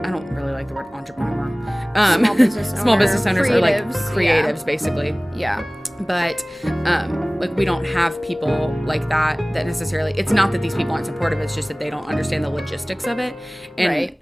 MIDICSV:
0, 0, Header, 1, 4, 480
1, 0, Start_track
1, 0, Tempo, 909091
1, 1601, Time_signature, 4, 2, 24, 8
1, 7332, End_track
2, 0, Start_track
2, 0, Title_t, "Hollow-body jazz guitar"
2, 0, Program_c, 0, 26
2, 0, Note_on_c, 0, 70, 95
2, 1105, Note_off_c, 0, 70, 0
2, 1126, Note_on_c, 0, 69, 96
2, 1603, Note_off_c, 0, 69, 0
2, 1605, Note_on_c, 0, 70, 110
2, 2062, Note_off_c, 0, 70, 0
2, 2083, Note_on_c, 0, 72, 96
2, 2559, Note_off_c, 0, 72, 0
2, 2561, Note_on_c, 0, 75, 96
2, 2929, Note_off_c, 0, 75, 0
2, 2952, Note_on_c, 0, 73, 89
2, 3261, Note_off_c, 0, 73, 0
2, 3284, Note_on_c, 0, 72, 103
2, 3505, Note_off_c, 0, 72, 0
2, 3520, Note_on_c, 0, 73, 105
2, 4001, Note_on_c, 0, 70, 90
2, 4015, Note_off_c, 0, 73, 0
2, 4460, Note_off_c, 0, 70, 0
2, 4479, Note_on_c, 0, 68, 92
2, 4952, Note_off_c, 0, 68, 0
2, 4958, Note_on_c, 0, 68, 88
2, 5442, Note_off_c, 0, 68, 0
2, 5444, Note_on_c, 0, 70, 100
2, 5901, Note_off_c, 0, 70, 0
2, 5923, Note_on_c, 0, 72, 104
2, 6399, Note_off_c, 0, 72, 0
2, 6401, Note_on_c, 0, 75, 93
2, 6642, Note_off_c, 0, 75, 0
2, 6644, Note_on_c, 0, 73, 92
2, 6709, Note_off_c, 0, 73, 0
2, 6885, Note_on_c, 0, 72, 79
2, 7332, Note_off_c, 0, 72, 0
2, 7332, End_track
3, 0, Start_track
3, 0, Title_t, "Felt piano"
3, 0, Program_c, 1, 0
3, 0, Control_c, 1, 64, 127
3, 0, Note_on_c, 1, 51, 81
3, 0, Note_on_c, 1, 55, 74
3, 0, Note_on_c, 1, 61, 67
3, 0, Note_on_c, 1, 65, 95
3, 401, Note_on_c, 1, 82, 65
3, 579, Note_off_c, 1, 51, 0
3, 586, Note_off_c, 1, 55, 0
3, 591, Note_off_c, 1, 61, 0
3, 598, Note_off_c, 1, 65, 0
3, 620, Note_on_c, 1, 49, 84
3, 624, Note_off_c, 1, 82, 0
3, 632, Note_on_c, 1, 56, 75
3, 638, Note_on_c, 1, 80, 64
3, 645, Note_on_c, 1, 58, 68
3, 648, Control_c, 1, 64, 0
3, 657, Note_on_c, 1, 63, 67
3, 691, Note_on_c, 1, 65, 94
3, 692, Note_off_c, 1, 63, 0
3, 738, Control_c, 1, 64, 127
3, 863, Note_off_c, 1, 80, 0
3, 883, Note_on_c, 1, 79, 76
3, 1037, Note_off_c, 1, 49, 0
3, 1044, Note_off_c, 1, 56, 0
3, 1050, Note_off_c, 1, 58, 0
3, 1073, Note_off_c, 1, 65, 0
3, 1098, Note_on_c, 1, 51, 81
3, 1105, Note_off_c, 1, 79, 0
3, 1111, Note_on_c, 1, 57, 82
3, 1115, Note_on_c, 1, 77, 68
3, 1123, Note_on_c, 1, 60, 86
3, 1127, Control_c, 1, 64, 0
3, 1136, Note_on_c, 1, 65, 96
3, 1211, Control_c, 1, 64, 127
3, 1341, Note_off_c, 1, 77, 0
3, 1358, Note_on_c, 1, 75, 67
3, 1517, Note_off_c, 1, 51, 0
3, 1523, Note_off_c, 1, 57, 0
3, 1529, Note_off_c, 1, 60, 0
3, 1535, Note_off_c, 1, 65, 0
3, 1575, Note_on_c, 1, 48, 93
3, 1582, Note_off_c, 1, 75, 0
3, 1588, Note_on_c, 1, 56, 85
3, 1600, Note_on_c, 1, 58, 80
3, 1608, Control_c, 1, 64, 0
3, 1612, Note_on_c, 1, 65, 92
3, 1714, Control_c, 1, 64, 127
3, 1769, Note_off_c, 1, 48, 0
3, 1776, Note_off_c, 1, 56, 0
3, 1782, Note_off_c, 1, 58, 0
3, 1788, Note_off_c, 1, 65, 0
3, 1819, Note_on_c, 1, 48, 80
3, 1829, Note_on_c, 1, 56, 87
3, 1842, Note_on_c, 1, 58, 84
3, 1854, Note_on_c, 1, 65, 92
3, 2497, Note_off_c, 1, 48, 0
3, 2503, Note_off_c, 1, 56, 0
3, 2509, Note_off_c, 1, 58, 0
3, 2515, Note_off_c, 1, 65, 0
3, 2537, Note_on_c, 1, 51, 64
3, 2550, Note_on_c, 1, 56, 68
3, 2561, Note_on_c, 1, 48, 67
3, 2568, Control_c, 1, 64, 0
3, 2573, Note_on_c, 1, 65, 66
3, 2648, Control_c, 1, 64, 127
3, 3329, Note_off_c, 1, 51, 0
3, 3335, Note_off_c, 1, 56, 0
3, 3341, Note_off_c, 1, 48, 0
3, 3346, Note_off_c, 1, 65, 0
3, 3500, Note_on_c, 1, 51, 74
3, 3513, Note_on_c, 1, 55, 70
3, 3525, Note_on_c, 1, 61, 65
3, 3528, Control_c, 1, 64, 0
3, 3537, Note_on_c, 1, 65, 85
3, 3624, Control_c, 1, 64, 127
3, 3692, Note_off_c, 1, 51, 0
3, 3698, Note_off_c, 1, 55, 0
3, 3704, Note_off_c, 1, 61, 0
3, 3711, Note_off_c, 1, 65, 0
3, 3740, Note_on_c, 1, 51, 73
3, 3752, Note_on_c, 1, 55, 71
3, 3764, Note_on_c, 1, 61, 71
3, 3776, Note_on_c, 1, 64, 68
3, 3810, Note_on_c, 1, 65, 81
3, 3811, Note_off_c, 1, 64, 0
3, 4418, Note_off_c, 1, 51, 0
3, 4424, Note_off_c, 1, 55, 0
3, 4430, Note_off_c, 1, 61, 0
3, 4453, Note_off_c, 1, 65, 0
3, 4464, Note_on_c, 1, 49, 92
3, 4476, Note_on_c, 1, 56, 82
3, 4487, Control_c, 1, 64, 0
3, 4487, Note_on_c, 1, 58, 86
3, 4500, Note_on_c, 1, 65, 94
3, 4577, Control_c, 1, 64, 127
3, 5252, Note_off_c, 1, 49, 0
3, 5258, Note_off_c, 1, 56, 0
3, 5264, Note_off_c, 1, 58, 0
3, 5270, Note_off_c, 1, 65, 0
3, 5421, Note_on_c, 1, 48, 91
3, 5432, Note_on_c, 1, 56, 81
3, 5445, Note_on_c, 1, 58, 86
3, 5448, Control_c, 1, 64, 0
3, 5458, Note_on_c, 1, 65, 110
3, 5537, Control_c, 1, 64, 127
3, 5612, Note_off_c, 1, 48, 0
3, 5618, Note_off_c, 1, 56, 0
3, 5624, Note_off_c, 1, 58, 0
3, 5631, Note_off_c, 1, 65, 0
3, 5660, Note_on_c, 1, 48, 84
3, 5674, Note_on_c, 1, 56, 85
3, 5685, Note_on_c, 1, 58, 76
3, 5697, Note_on_c, 1, 65, 97
3, 6338, Note_off_c, 1, 48, 0
3, 6345, Note_off_c, 1, 56, 0
3, 6350, Note_off_c, 1, 58, 0
3, 6356, Note_off_c, 1, 65, 0
3, 6380, Note_on_c, 1, 51, 71
3, 6390, Note_on_c, 1, 56, 75
3, 6404, Note_on_c, 1, 48, 71
3, 6407, Control_c, 1, 64, 0
3, 6417, Note_on_c, 1, 65, 72
3, 6494, Control_c, 1, 64, 127
3, 7170, Note_off_c, 1, 51, 0
3, 7175, Note_off_c, 1, 56, 0
3, 7182, Note_off_c, 1, 48, 0
3, 7188, Note_off_c, 1, 65, 0
3, 7332, End_track
4, 0, Start_track
4, 0, Title_t, "Fingered electric bass"
4, 0, Program_c, 2, 33
4, 163, Note_on_c, 2, 36, 94
4, 388, Note_off_c, 2, 36, 0
4, 642, Note_on_c, 2, 34, 91
4, 867, Note_off_c, 2, 34, 0
4, 884, Note_on_c, 2, 34, 77
4, 1123, Note_off_c, 2, 34, 0
4, 1123, Note_on_c, 2, 29, 95
4, 1348, Note_off_c, 2, 29, 0
4, 1363, Note_on_c, 2, 31, 88
4, 1588, Note_off_c, 2, 31, 0
4, 1603, Note_on_c, 2, 32, 92
4, 1970, Note_off_c, 2, 32, 0
4, 2083, Note_on_c, 2, 32, 95
4, 2308, Note_off_c, 2, 32, 0
4, 2562, Note_on_c, 2, 29, 102
4, 3020, Note_off_c, 2, 29, 0
4, 3523, Note_on_c, 2, 39, 94
4, 3890, Note_off_c, 2, 39, 0
4, 4004, Note_on_c, 2, 36, 94
4, 4228, Note_off_c, 2, 36, 0
4, 4483, Note_on_c, 2, 34, 100
4, 4708, Note_off_c, 2, 34, 0
4, 4722, Note_on_c, 2, 34, 74
4, 4948, Note_off_c, 2, 34, 0
4, 4961, Note_on_c, 2, 34, 93
4, 5187, Note_off_c, 2, 34, 0
4, 5202, Note_on_c, 2, 31, 98
4, 5427, Note_off_c, 2, 31, 0
4, 5443, Note_on_c, 2, 32, 98
4, 5810, Note_off_c, 2, 32, 0
4, 5922, Note_on_c, 2, 32, 102
4, 6147, Note_off_c, 2, 32, 0
4, 6404, Note_on_c, 2, 29, 105
4, 6861, Note_off_c, 2, 29, 0
4, 7332, End_track
0, 0, End_of_file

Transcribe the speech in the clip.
I don't really like the word entrepreneur. Um Small business small business owners or like creatives, yeah. creatives basically Yeah. but um like we don't have people like that that necessarily it's not that these people aren't supportive it's just that they don't understand the logistics of it and Right.